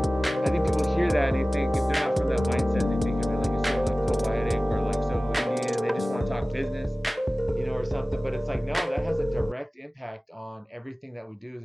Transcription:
0.00 0.24 C2 loud
0.00 2.31 C3 medium
0.00 2.77 D#3 medium
0.00 2.34 G3 medium
0.00 6.17 G3 medium
0.00 2.77 C4 medium
0.00 2.37 D#4 medium
0.00 6.17 G4 medium
0.00 0.33 D5 medium
0.00 closed hi-hat medium
0.25 clap loud
0.25 closed hi-hat medium
0.36 0.55 C5 medium
0.46 0.67 C2 loud
0.46 closed hi-hat medium
0.58 0.66 A#4 medium
0.68 1.08 C2 loud
0.68 1.08 A4 medium
0.68 closed hi-hat soft
0.73 closed hi-hat medium
0.79 closed hi-hat medium
0.84 closed hi-hat medium
1.10 1.31 C2 loud
1.10 1.28 C5 medium
1.10 closed hi-hat medium
1.31 1.72 C2 loud
1.31 1.50 D#5 medium
1.53 2.03 D5 medium
1.53 closed hi-hat medium
1.74 1.94 C2 loud
1.74 open hi-hat medium
1.95 clap loud
1.95 closed hi-hat medium
2.06 2.25 C5 medium
2.16 2.39 A#1 loud
2.16 closed hi-hat medium
2.28 2.36 A#4 medium
2.35 2.58 D#2 loud
2.35 2.79 C3 medium
2.35 2.74 G3 soft
2.35 2.78 A4 medium
2.35 closed hi-hat medium
2.41 2.82 A#3 medium
2.41 closed hi-hat medium
2.52 closed hi-hat medium
2.59 2.79 C2 loud
2.59 closed hi-hat medium
2.75 5.93 G3 medium
2.80 3.01 G1 loud
2.80 6.17 D3 medium
2.80 6.17 A#3 medium
2.80 5.96 D4 medium
2.80 2.99 D5 medium
2.80 closed hi-hat medium
2.86 5.98 A#3 medium
3.02 3.42 G1 loud
3.02 3.20 D#5 medium
3.02 closed hi-hat medium
3.23 3.73 D5 medium
3.23 closed hi-hat medium
3.44 3.85 G1 loud
3.44 closed hi-hat medium
3.65 clap loud
3.65 closed hi-hat medium
3.76 3.95 C5 medium
3.87 4.07 G1 loud
3.87 closed hi-hat medium
3.98 4.06 A#4 medium
4.08 4.49 G1 loud
4.08 4.48 A4 medium
4.08 closed hi-hat medium
4.14 closed hi-hat medium
4.19 closed hi-hat medium
4.24 closed hi-hat medium
4.50 4.71 G1 loud
4.50 4.69 D5 medium
4.50 closed hi-hat medium
4.71 5.13 G1 loud
4.71 4.90 D#5 medium
4.93 5.44 D5 medium
4.93 closed hi-hat medium
5.14 5.35 G1 loud
5.36 clap loud
5.36 closed hi-hat medium
5.47 5.65 C5 medium
5.57 closed hi-hat medium
5.63 closed hi-hat medium
5.68 5.77 A#4 medium
5.68 closed hi-hat medium
5.73 closed hi-hat soft
5.78 6.18 A4 medium
5.78 closed hi-hat medium
5.89 cross-stick medium
5.97 6.20 G3 medium
5.97 6.21 D4 soft
5.97 open hi-hat medium
6.02 6.22 A#4 medium
6.21 6.41 D1 loud
6.21 6.39 D5 medium
6.42 6.83 D1 loud
6.42 6.60 D#5 medium
6.63 7.14 D5 medium
6.85 7.05 D1 loud
7.06 clap loud
7.17 7.35 C5 medium
7.27 7.48 D1 loud
7.38 7.47 A#4 medium
7.48 7.89 D1 loud
7.48 7.88 A4 medium
7.91 8.11 D1 loud
7.91 8.09 D5 medium
8.12 8.53 D1 loud
8.12 8.30 D#5 medium
8.33 8.84 D5 medium
8.55 8.75 D1 loud
8.76 clap loud
8.87 9.05 C5 medium
8.97 9.20 C1 loud
9.09 9.17 A#4 medium
9.19 9.39 F1 loud
9.19 9.52 A4 medium
9.40 9.52 D1 loud

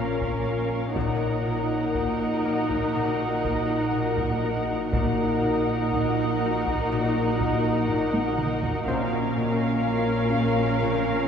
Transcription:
0.00 0.92 A#1 soft
0.00 0.92 A#2 soft
0.00 0.95 A#2 soft
0.00 0.45 A#3 soft
0.00 0.92 C#4 soft
0.00 0.92 F4 medium
0.00 0.91 A#4 medium
0.00 0.92 A#4 soft
0.00 1.91 A#4 soft
0.00 0.91 C#5 medium
0.00 1.41 D#5 soft
0.00 0.91 F5 soft
0.22 taiko medium
0.46 1.94 A#3 soft
0.95 4.89 A#1 soft
0.95 1.45 A#2 medium
0.95 4.89 A#2 soft
0.95 4.92 D#4 soft
0.95 4.92 F#4 medium
0.95 4.88 A#4 soft
0.95 4.89 A#4 soft
0.95 4.93 D#5 medium
0.95 4.88 F#5 soft
0.95 taiko medium
1.46 2.94 A#2 soft
1.95 2.44 A#3 soft
1.95 taiko medium
2.45 3.44 A#3 soft
2.45 5.39 A#3 soft
2.45 5.38 A#4 soft
2.70 taiko medium
2.96 3.94 A#2 medium
3.45 4.43 A#3 soft
3.45 taiko medium
3.95 4.93 A#2 soft
4.18 taiko medium
4.44 5.92 A#3 soft
4.92 8.83 A#1 medium
4.92 8.83 A#2 soft
4.92 5.42 A#2 medium
4.92 8.83 D#4 medium
4.92 8.84 F#4 medium
4.92 8.83 A#4 soft
4.92 8.84 A#4 medium
4.92 8.84 D#5 medium
4.92 8.83 F#5 medium
4.92 taiko medium
5.43 6.91 A#2 soft
5.92 6.41 A#3 soft
5.92 taiko medium
6.43 7.40 A#3 soft
6.67 taiko medium
6.92 7.89 A#2 medium
7.41 8.38 A#3 soft
7.41 taiko medium
7.89 8.87 A#2 soft
7.89 taiko low-mid medium
8.14 taiko high medium
8.38 9.86 A#3 soft
8.38 taiko mid medium
8.62 taiko low medium
8.86 11.28 A#1 medium
8.86 11.28 A#2 medium
8.86 9.38 A#2 medium
8.86 11.28 C4 soft
8.86 11.28 C#4 medium
8.86 11.28 F4 medium
8.86 11.28 A#4 soft
8.86 11.28 C5 soft
8.86 11.28 F5 medium
8.86 taiko medium
9.39 10.82 A#2 soft
9.87 10.34 A#3 soft
10.34 11.28 A#3 soft
10.34 taiko soft
10.84 11.28 A#2 medium

